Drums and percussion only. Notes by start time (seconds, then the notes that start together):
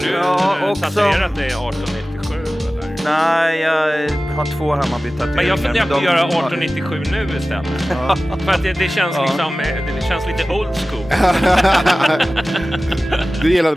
0.00 closed hi-hat, tambourine
0.23 tambourine
0.37 snare, closed hi-hat, tambourine
0.75 closed hi-hat, tambourine
0.97 tambourine
1.12 kick, closed hi-hat, tambourine
1.35 snare
1.49 closed hi-hat, tambourine
1.72 snare, tambourine
1.86 snare, closed hi-hat, tambourine
2.23 kick, closed hi-hat, tambourine
2.45 snare, tambourine
2.60 kick, closed hi-hat, tambourine
2.82 closed hi-hat
2.97 snare, open hi-hat, tambourine
3.19 tambourine
4.08 kick, closed hi-hat
4.45 closed hi-hat
4.82 snare, open hi-hat
5.20 kick, closed hi-hat
5.43 snare
5.57 kick, closed hi-hat
5.80 snare
5.94 closed hi-hat
6.30 snare, closed hi-hat
6.68 closed hi-hat
7.05 kick, closed hi-hat
7.28 snare
7.42 closed hi-hat
7.65 snare
7.79 snare, closed hi-hat
8.16 kick, closed hi-hat
8.40 snare
8.53 kick, closed hi-hat
8.75 closed hi-hat
8.90 closed hi-hat
9.27 snare, closed hi-hat
9.64 closed hi-hat
9.88 snare
10.01 kick, closed hi-hat
10.38 closed hi-hat
10.75 snare, open hi-hat
11.12 kick, closed hi-hat
11.36 snare
11.49 kick, closed hi-hat
11.73 snare
11.86 snare, closed hi-hat
12.23 kick, closed hi-hat
12.45 snare, closed hi-hat
12.82 kick, closed hi-hat
12.97 kick, closed hi-hat
13.21 snare
13.34 closed hi-hat